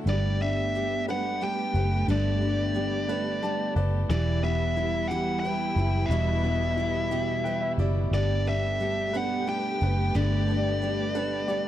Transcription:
0.06 fingered electric bass G1, steel-string acoustic guitar G3 B3 D4 A4, grand piano G3, string section A3 B3 G4, lead electric guitar D5
0.41 steel-string acoustic guitar B3 D4 A4, grand piano D4, lead electric guitar E5
0.75 steel-string acoustic guitar G3 B3 D4 A4, grand piano G4
1.08 steel-string acoustic guitar G3 B3 D4 A4, grand piano B4, lead electric guitar F#5
1.41 steel-string acoustic guitar G3 B3 D4 A4, grand piano G4, lead electric guitar G5
1.74 fingered electric bass F#1, steel-string acoustic guitar B3 D4 A4, grand piano B4
2.08 fingered electric bass G1, grand piano D3, steel-string acoustic guitar G3 B3 D4 A4, lead electric guitar D5
2.41 grand piano D4, steel-string acoustic guitar D4 A4
2.74 steel-string acoustic guitar G3 B3 D4 A4, grand piano G4
3.09 steel-string acoustic guitar G3 B3 D4 A4, grand piano B4
3.42 steel-string acoustic guitar G3 B3 D4 A4, grand piano G4 A5
3.76 fingered electric bass F#1, steel-string acoustic guitar B3 D4 A4, grand piano B4 D5
4.09 fingered electric bass E1, steel-string acoustic guitar E2 B2 E3 G3 E4 G4, grand piano E3, string section G3 B3 E4, lead electric guitar D5
4.42 steel-string acoustic guitar E3 G3 E4 G4, grand piano B3, lead electric guitar E5
4.77 steel-string acoustic guitar E3 G3 E4 G4, grand piano E4
5.08 steel-string acoustic guitar B2 E3 G3 E4 G4, grand piano G4, lead electric guitar F#5
5.12 steel-string acoustic guitar E2
5.40 grand piano B4, lead electric guitar G5
5.45 steel-string acoustic guitar E3 G3 E4 G4
5.76 fingered electric bass F#1, steel-string acoustic guitar E3 G3 E4 G4, grand piano E4
6.06 fingered electric bass E1, lead electric guitar E5
6.10 steel-string acoustic guitar E2 B2 E3 G3 E4 G4, grand piano B2
6.44 steel-string acoustic guitar E3 G3 E4 G4, grand piano B3
6.77 steel-string acoustic guitar E3 G3 E4 G4, grand piano E4
7.11 steel-string acoustic guitar E2 B2 E3 G3 E4 G4, grand piano G4
7.44 steel-string acoustic guitar E3 G3 E4 G4, grand piano B4 G5
7.61 grand piano E5
7.78 fingered electric bass F#1, steel-string acoustic guitar E3 G3 E4 G4, grand piano E4 D5
8.11 fingered electric bass G1, grand piano G3, steel-string acoustic guitar G3 B3 D4 A4, string section A3 B3 G4, lead electric guitar D5
8.46 steel-string acoustic guitar B3 D4 A4, grand piano D4, lead electric guitar E5
8.80 steel-string acoustic guitar G3 B3 D4 A4, grand piano G4
9.13 steel-string acoustic guitar G3 B3 D4 A4, grand piano B4, lead electric guitar F#5
9.47 steel-string acoustic guitar G3 B3 D4 A4, grand piano G4, lead electric guitar G5
9.81 fingered electric bass F#1, steel-string acoustic guitar B3 D4 A4, grand piano B4
10.15 fingered electric bass G1, grand piano D3, steel-string acoustic guitar G3 B3 D4 A4, lead electric guitar D5
10.48 steel-string acoustic guitar B3 D4 A4, grand piano D4
10.82 steel-string acoustic guitar G3 B3 D4 A4, grand piano G4
11.15 steel-string acoustic guitar G3 B3 D4 A4, grand piano B4
11.48 steel-string acoustic guitar G3 B3 D4 A4, grand piano G4 D5

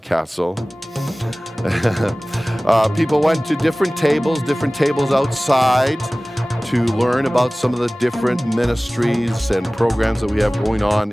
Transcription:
0.57 acid bass A#2, string section F3 F4, kick, closed hi-hat
0.70 closed hi-hat
0.82 closed hi-hat
0.96 acid bass C#3, closed hi-hat
1.08 acid bass A#3, kick, closed hi-hat
1.21 acid bass A#2, closed hi-hat
1.33 closed hi-hat
1.46 closed hi-hat
1.58 acid bass A#2, kick, closed hi-hat
1.71 acid bass A#2, closed hi-hat
1.83 acid bass A#2, closed hi-hat
1.96 acid bass A#2, closed hi-hat
2.08 acid bass A#2, kick, closed hi-hat
2.22 closed hi-hat
2.34 acid bass A#2, closed hi-hat
2.47 acid bass A#2, closed hi-hat
2.59 kick, closed hi-hat
2.72 acid bass A#2, closed hi-hat
2.84 acid bass G#2, closed hi-hat
2.97 acid bass A#2, closed hi-hat
3.09 kick, closed hi-hat
3.23 acid bass F3, closed hi-hat
3.34 acid bass A#2, closed hi-hat
3.48 closed hi-hat
3.60 acid bass A#2, kick, closed hi-hat
3.73 closed hi-hat
3.85 closed hi-hat
3.98 closed hi-hat
4.10 acid bass A#3, kick, closed hi-hat
4.23 acid bass F3, closed hi-hat
4.35 acid bass A#2, closed hi-hat
4.49 closed hi-hat
4.60 acid bass A#2, kick, closed hi-hat
4.74 closed hi-hat
4.86 closed hi-hat
4.99 acid bass C#3, closed hi-hat
5.11 acid bass A#3, kick, closed hi-hat
5.24 acid bass A#2, closed hi-hat
5.36 closed hi-hat
5.49 closed hi-hat
5.61 acid bass A#2, kick, closed hi-hat
5.75 acid bass A#2, closed hi-hat
5.87 acid bass A#2, closed hi-hat
6.00 acid bass A#2, closed hi-hat
6.12 acid bass A#2, kick, closed hi-hat
6.25 closed hi-hat
6.37 acid bass A#2, closed hi-hat
6.50 acid bass A#2, closed hi-hat
6.62 kick, closed hi-hat
6.75 acid bass A#2, closed hi-hat
6.87 acid bass G#2, closed hi-hat
7.01 acid bass A#2, closed hi-hat
7.13 kick, closed hi-hat
7.26 acid bass F3, closed hi-hat
7.38 acid bass A#2, closed hi-hat
7.51 closed hi-hat
7.63 acid bass A#2, kick, closed hi-hat
7.76 closed hi-hat
7.88 closed hi-hat
8.02 closed hi-hat
8.13 acid bass A#3, kick, closed hi-hat
8.27 acid bass F3, closed hi-hat
8.38 acid bass A#2, closed hi-hat
8.52 closed hi-hat
8.64 analog synth bass A#1, acid bass A#2, string section C#4, kick, closed hi-hat
8.77 closed hi-hat
8.89 analog synth bass A#2, open hi-hat
9.02 acid bass C#3, closed hi-hat
9.14 acid bass A#3, kick, closed hi-hat
9.27 acid bass A#2, closed hi-hat
9.39 analog synth bass A#1, open hi-hat
9.53 closed hi-hat
9.65 acid bass A#2, kick, closed hi-hat
9.78 acid bass A#2, closed hi-hat
9.90 analog synth bass A#1, acid bass A#2, open hi-hat
10.03 acid bass A#2, closed hi-hat
10.15 acid bass A#2, kick, closed hi-hat
10.28 analog synth bass C#2, closed hi-hat
10.40 analog synth bass F1, acid bass A#2, open hi-hat
10.54 acid bass A#2, closed hi-hat
10.66 analog synth bass A#1, kick, closed hi-hat
10.79 acid bass A#2, closed hi-hat
10.91 acid bass G#2, analog synth bass A#2, open hi-hat

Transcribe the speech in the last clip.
castle. uh, people went to different tables, different tables outside to learn about some of the different ministries and programs that we have going on